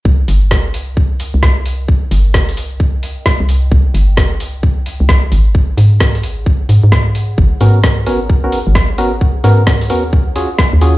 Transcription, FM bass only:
X:1
M:4/4
L:1/16
Q:"Swing 16ths" 1/4=131
K:Ablyd
V:1 name="FM bass" clef=bass
C,, z G,,,4 C,,4- C,, C,,4- C,,- | C,, z G,,,4 C,,4- C,, z2 C,,3 | C,, z G,,,4 C,,4- C,, C,,3 A,,,2- | A,,, z A,,4 A,,,4 A,, A,,4- A,, |
A,,, z A,,4 A,,,4- A,,, A,,,4- A,,,- | A,,, z A,,4 E,,4- E,, z2 E,,3 |]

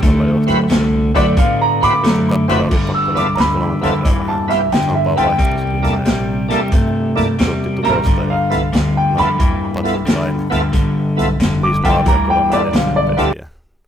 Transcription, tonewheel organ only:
X:1
M:4/4
L:1/16
Q:"Swing" 1/4=90
K:Gmix
V:1 name="Tonewheel organ"
z2 [CE^FB] z3 [CEFB] z3 [CEFB] z3 [CEFB] z | z2 [B,EFA] z3 [B,EFA] z3 [B,EFG] z3 [B,EFA] z | z2 [_B,DEA] z3 [B,DEA] z3 [B,DEA] z3 [B,DE_B] z | z2 [B,EFA] z3 [B,EFA] z3 [B,EFA] z3 [B,EFA] z |
z2 [B,EFA] z3 [B,EFA] z3 [B,EFA] z3 [B,EFA] z |]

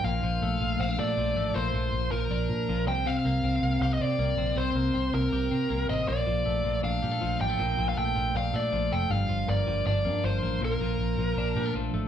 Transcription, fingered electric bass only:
X:1
M:4/4
L:1/8
Q:1/4=159
K:Bb
V:1 name="Fingered electric bass" clef=bass
B,,, B,,, B,,, B,,, B,,, B,, B,,, A,,, | B,,, B,,, B,,, B,,, B,,, B,, B,,, C,,- | C,, C,, C,, C,, C,, C, C,, B,,, | C,, C,, C,, C,, C,, C, C,, A,,, |
B,,, B,,, B,,, B,,, B,,, B,, B,,, A,,, | B,,, B,,, B,,, B,,, B,,, B,, B,,, F,,, | G,,, G,,, G,,, G,,, G,,, G,, G,,, A,,, | B,,, B,,, B,,, B,,, B,,, B,, B,,, A,,, |]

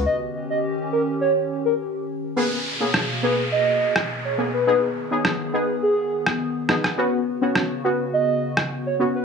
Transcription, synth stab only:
X:1
M:4/4
L:1/16
Q:1/4=104
K:G#m
V:1 name="Synth stab"
z16 | [A,B,G] z2 [A,B,G] z2 [A,B,G] z6 z [A,B,G] z | [B,DG] z2 [B,DG] z2 [B,DG] z6 z [B,DG] z | [B,CF] z2 [B,CF] z2 [B,CF] z6 z [B,CF] z |]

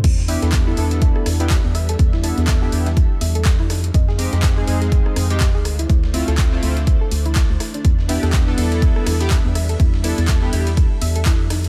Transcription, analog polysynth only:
X:1
M:4/4
L:1/16
Q:"Swing 16ths" 1/4=123
K:Ephr
V:1 name="Analog polysynth"
z2 [B,DEG]3 [B,DEA] [B,DEA]4- [B,DEA] [B,DEG] z4 | z2 [B,DEA]3 [B,DEG] [B,DEG] z8 z | z2 [_A,C_EG]3 [A,CE_A] [A,CEA]4- [A,CEA] [A,CEG] z4 | z2 [A,CEF]3 [A,CEF] [A,CEF] z8 z |
z2 [B,DEG]3 [B,DEA] [B,DEA]4- [B,DEA] [B,DEG] z4 | z2 [B,DEA]3 [B,DEG] [B,DEG] z8 z |]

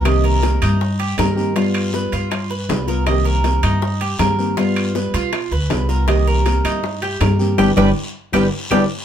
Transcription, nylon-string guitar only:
X:1
M:4/4
L:1/8
Q:1/4=159
K:Cm
V:1 name="Nylon-string guitar"
[C,E,B,CG]2 [E,B,CG]2 z2 [E,B,CG] [E,B,CG] | [G,=B,F]2 [G,B,F]2 z2 [G,B,F] [B,F] | [C,E,B,CG]2 [E,B,CG]2 z2 [E,B,CG] [E,B,CG] | [G,=B,F]2 [G,B,F]2 z2 [G,B,F] [B,F] |
[C,E,B,CG]2 [E,B,CG]2 z2 [E,B,CG] [E,B,CG] | [G,=B,D] [G,B,D] z2 [G,B,D] z [G,B,D] z |]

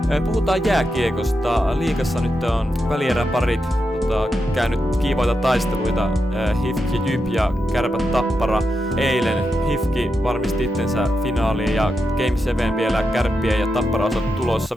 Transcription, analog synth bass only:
X:1
M:4/4
L:1/16
Q:1/4=98
K:Em
V:1 name="Analog synth bass" clef=bass
E,,,4 E,,,2 E,,,3 z E,,,2 E,,,2 E,,,2 | E,,,4 E,,,2 E,,,3 z E,,,2 E,,,2 E,,,2- | E,,,4 E,,,2 E,,,3 z E,,,2 E,,,2 E,,,2 | E,,,4 E,,,2 E,,,3 z E,,,2 E,,,2 E,,,2 |
E,,,4 E,,,2 E,,,3 z E,,,2 E,,,2 E,,,2 | E,,,4 E,,,2 E,,,3 z E,,,2 E,,,2 E,,,2 |]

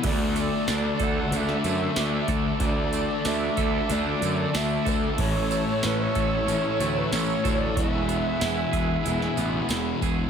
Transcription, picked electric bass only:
X:1
M:4/4
L:1/8
Q:1/4=93
K:Dlyd
V:1 name="Picked electric bass" clef=bass
D,,2 D,, D,, D,, F,, D,, D,, | D,,2 D,, D,, D,, F,, D,, D,, | A,,,2 A,,, A,,, A,,, D,, A,,, D,, | E,,,2 E,,, E,,, E,,, A,,, E,,, E,,, |]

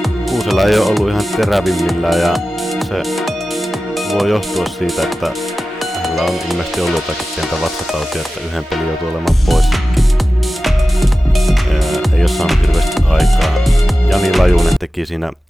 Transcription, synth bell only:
X:1
M:4/4
L:1/16
Q:"Swing 16ths" 1/4=130
K:Ebm
V:1 name="Synth bell"
z4 e3 z8 z | z2 g g z8 e e z2 | z2 e e z12 | z2 g g g d2 z8 z |
z4 e3 z8 z | z2 g g z8 e e z2 | z2 e e z12 | z2 g g g d2 z8 z |]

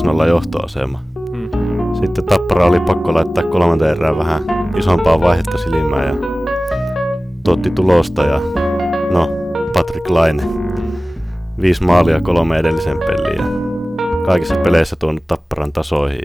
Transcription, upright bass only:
X:1
M:4/4
L:1/8
Q:"Swing 16ths" 1/4=81
K:Ebm
V:1 name="Upright bass" clef=bass
A,,,2 C,,2 B,,,2 C,, E,,- | E,,2 A,,,2 G,,,2 =A,,,2 | A,,,2 C,,2 B,,,2 _F,, E,,- | E,,2 B,,,2 G,,, D,, =A,,,2 |
A,,,2 G,,,2 B,,,2 _F,, E,, |]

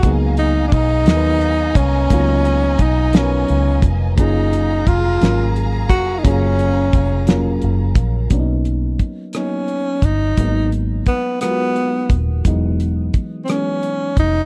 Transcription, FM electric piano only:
X:1
M:6/8
L:1/8
Q:3/8=58
K:F#
V:1 name="FM electric piano"
[F,A,B,DG]3 [F,B,DAB]3 | [F,A,B,DE]3 [F,B,DAB]3 | [F,A,CEG]3 [F,A,CEA]3 | [F,A,CEG]3 [F,A,CEA]3 |
[F,A,B,C=D^D]3 [F,A,B,CD]3 | [F,G,A,B,D]3 [F,G,B,EFA]3 | [=E,F,G,B,D]3 [E,F,G,B,C]3 |]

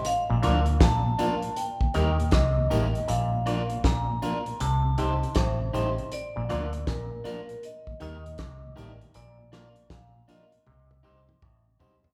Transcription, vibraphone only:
X:1
M:4/4
L:1/8
Q:"Swing 16ths" 1/4=79
K:Bb
V:1 name="Vibraphone"
f2 a2 g2 e2 | f2 b2 a2 c2 | d2 B B e e2 d | d2 f e4 z |]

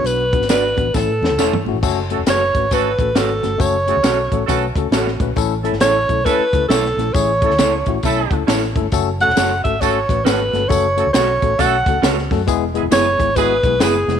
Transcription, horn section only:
X:1
M:4/4
L:1/16
Q:"Swing" 1/4=135
K:F#m
V:1 name="Horn section"
z16 | z2 [A,CFA] z4 z [A,CFA]2 z6 | z2 [A,CFA] z4 z [A,CFA]2 z6 | z2 [A,CEA] z4 z [A,CEA]2 z6 |
z2 [A,CEA] z4 z [A,CEA]3 z4 z | z2 [A,CFA] z4 z [A,CFA]2 z6 | z2 [A,CFA] z4 z [A,CFA]2 z6 | z2 [G,B,EG] z4 z [G,B,EG]2 z6 |]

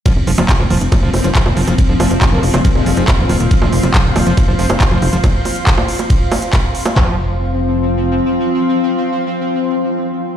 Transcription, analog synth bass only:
X:1
M:4/4
L:1/16
Q:1/4=139
K:Cphr
V:1 name="Analog synth bass" clef=bass
z F,,, F,,, F,,, z F,,, E,,, F,,, z F,,, F,,, F,,, z F,,, F,,, F,,, | z F,,, F,,, F,,, z F,,, F,,, F,,, z F,,, F,,, F,,, z E,,, E,,, E,,, | z F,,, F,,, F,,, z F,,, E,,, F,,, z F,,, F,,, F,,, z F,,, F,,, F,,, | z16 |
F,,,12 z4 | z16 |]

